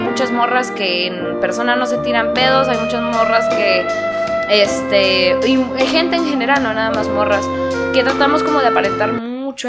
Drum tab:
HH |------|xxxxxx|xxxxxx|xxxxxx|
SD |------|---r--|---r--|---r--|
BD |------|o----o|o----o|o----o|